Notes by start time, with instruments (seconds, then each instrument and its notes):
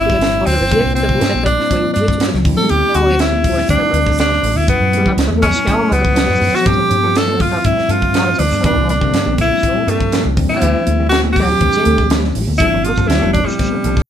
Already playing: fretless electric bass G1, tine electric piano F3 G3 A3 C4 D4, tenor saxophone E4
0.10 kick
0.21 snare, closed hi-hat
0.46 fretless electric bass D2, tenor saxophone C4, open hi-hat, low conga
0.59 fretless electric bass G1, tine electric piano D4 G4
0.70 fretless electric bass C2, tine electric piano G3 A#3 C4 D4 F4, kick, closed hi-hat
0.85 fretless electric bass C2
0.95 tenor saxophone C4, closed hi-hat, high conga
1.09 fretless electric bass C3, tine electric piano G3 A#3 C4 D4 F4, kick
1.21 fretless electric bass G2, snare, closed hi-hat
1.34 fretless electric bass A#1, high conga
1.45 tenor saxophone D4, kick, closed hi-hat, low conga
1.58 tine electric piano G3 A#3 C4 D4 E4, snare
1.69 tine electric piano G3 A#3 C4 D4 F4, kick, closed hi-hat
1.94 fretless electric bass G2, tenor saxophone D4, closed hi-hat
2.08 kick
2.20 snare, closed hi-hat
2.34 fretless electric bass C2, snare
2.43 fretless electric bass D2, tine electric piano G3 A3 C4 D4 E4, kick, open hi-hat, low conga
2.57 tenor saxophone A4, high conga
2.69 fretless electric bass D2, tenor saxophone G4, closed hi-hat
2.94 fretless electric bass D2, tenor saxophone F#4, closed hi-hat, high conga
3.06 tine electric piano G3 A3 C4 D4 G4
3.19 tenor saxophone E4, snare, closed hi-hat
3.33 high conga
3.44 kick, open hi-hat, low conga
3.55 tine electric piano G3 A3 C4 D4 G4, snare
3.68 fretless electric bass D2, tine electric piano G3 A3 C4 D4 G4, tenor saxophone D4, kick, closed hi-hat
3.81 muted fretless electric bass stroke
3.93 fretless electric bass D2, closed hi-hat
4.07 kick, snare
4.19 tenor saxophone D4, snare, closed hi-hat
4.33 snare
4.43 fretless electric bass A1, open hi-hat, low conga
4.55 fretless electric bass D2, tenor saxophone E4, high conga
4.66 fretless electric bass F#2, tine electric piano F#3 G#3 B3 C#4 E4, tenor saxophone B3, kick, closed hi-hat
4.80 fretless electric bass F#2
4.93 closed hi-hat, high conga
5.04 tine electric piano F#3 G#3 B3 C#4 E4, fretless electric bass F#3, kick
5.17 fretless electric bass C#2, snare, closed hi-hat
5.29 fretless electric bass E2, high conga
5.42 tenor saxophone C#4, kick, closed hi-hat, low conga
5.54 tine electric piano F#3 G#3 B3 C#4 E4
5.66 tine electric piano F#3 G#3 B3 C#4 E4, kick, closed hi-hat, high conga
5.91 fretless electric bass C#2, tenor saxophone B3, closed hi-hat
6.05 kick, low conga
6.16 snare, closed hi-hat
6.29 fretless electric bass F#2, snare, high conga
6.41 fretless electric bass F#2, open hi-hat, low conga
6.53 tenor saxophone F#4, muted fretless electric bass stroke, snare, high conga
6.64 fretless electric bass G2, tine electric piano F3 G3 A3 C4 D4, clean electric guitar F3 C4 D4 A4, tenor saxophone G4, kick, closed hi-hat
6.90 fretless electric bass G2, muted clean electric guitar stroke, closed hi-hat, high conga
7.02 tine electric piano F3 G3 A3 C4 F4, clean electric guitar C4 D4 A4
7.16 tenor saxophone A4, muted clean electric guitar stroke, snare, closed hi-hat
7.27 clean electric guitar F3 C4 D4 A4, high conga
7.40 tenor saxophone F4, muted clean electric guitar stroke, kick, open hi-hat, low conga
7.52 tine electric piano F3 G3 A3 C4 E4, muted clean electric guitar stroke
7.64 fretless electric bass G2, tine electric piano F3 G3 A3 C4 E5, tenor saxophone E4, kick, closed hi-hat
7.77 muted clean electric guitar stroke, snare
7.89 fretless electric bass G2, clean electric guitar F3 C4 D4 A4, tenor saxophone F4, closed hi-hat
8.02 muted clean electric guitar stroke, kick
8.14 clean electric guitar F3 C4 D4 A4, snare, closed hi-hat
8.38 fretless electric bass D2, tenor saxophone D4, muted clean electric guitar stroke, open hi-hat, low conga
8.51 fretless electric bass G2, tine electric piano C4 D4, muted clean electric guitar stroke, high conga
8.63 fretless electric bass C2, tine electric piano F3 G3 A#3 C4 D4, clean electric guitar F3 A#3 D4 G4, tenor saxophone D4, kick, closed hi-hat
8.76 fretless electric bass C2
8.88 tenor saxophone D4, muted clean electric guitar stroke, closed hi-hat, high conga
9.00 fretless electric bass C3, tine electric piano F3 G3 A#3 C4 D4, clean electric guitar A#3 D4 G4, kick
9.13 fretless electric bass G2, snare, closed hi-hat
9.26 fretless electric bass A#1, clean electric guitar F3 A#3 D4 G4, high conga
9.38 tenor saxophone E4, muted clean electric guitar stroke, kick, closed hi-hat, low conga
9.50 tine electric piano F3 G3 A#3 C4 D4, muted clean electric guitar stroke
9.63 tine electric piano A#2 F3 G3 C4 E4, kick, closed hi-hat
9.75 muted clean electric guitar stroke
9.87 fretless electric bass G2, clean electric guitar F3 A#3 D4 G4, tenor saxophone A3, closed hi-hat
10.00 muted clean electric guitar stroke, kick
10.12 clean electric guitar F3 A#3 D4 G4, snare, closed hi-hat
10.25 fretless electric bass C2
10.36 fretless electric bass D2, tine electric piano E3 G3 A3 C4 D4, muted clean electric guitar stroke, kick, open hi-hat, low conga
10.49 tenor saxophone E4, muted fretless electric bass stroke, muted clean electric guitar stroke, high conga
10.62 fretless electric bass D2, clean electric guitar E3 A3 C4 G4, closed hi-hat
10.87 fretless electric bass D2, muted clean electric guitar stroke, closed hi-hat, high conga
10.97 tine electric piano E3 G3 A3 C4 E4, clean electric guitar A3 C4 G4
11.09 tenor saxophone F#4, muted clean electric guitar stroke, snare, closed hi-hat
11.24 clean electric guitar E3 A3 C4 G4, high conga
11.33 tenor saxophone G4, muted clean electric guitar stroke, kick, open hi-hat, low conga
11.47 tine electric piano E3 G3 A3 C4 D4, muted clean electric guitar stroke
11.60 fretless electric bass D2, tine electric piano E3 G3 A3 C4 D4, kick, closed hi-hat
11.73 muted fretless electric bass stroke, muted clean electric guitar stroke
11.85 fretless electric bass D2, clean electric guitar E3 A3 C4 G4, closed hi-hat
11.98 kick
12.10 clean electric guitar E3 A3 C4 G4, snare, closed hi-hat
12.24 snare
12.35 fretless electric bass A1, muted clean electric guitar stroke, open hi-hat, low conga
12.47 fretless electric bass D2, tine electric piano C4 D4, muted clean electric guitar stroke, high conga
12.58 fretless electric bass G1, tine electric piano F3 G3 A3 C4 D4, clean electric guitar F3 C4 D4 A4, tenor saxophone E4, kick, closed hi-hat
12.72 fretless electric bass G1
12.84 tenor saxophone F4, muted clean electric guitar stroke, closed hi-hat, high conga
12.97 fretless electric bass G2, tine electric piano F3 G3 A3 C4 D4, clean electric guitar C4 D4 A4, kick
13.08 fretless electric bass D2, tenor saxophone E4, muted clean electric guitar stroke, snare, closed hi-hat
13.22 fretless electric bass F1, clean electric guitar F3 C4 D4 A4, high conga
13.33 tenor saxophone D4, muted clean electric guitar stroke, kick, closed hi-hat, low conga
13.45 tine electric piano F3 G3 A3 C4 E4, tenor saxophone G3, muted clean electric guitar stroke
13.58 tine electric piano F3 G3 A3 C4 D4, kick, closed hi-hat, high conga
13.72 muted clean electric guitar stroke
13.84 fretless electric bass B1, clean electric guitar F3 C4 D4 A4, closed hi-hat
13.97 muted clean electric guitar stroke, kick, snare, low conga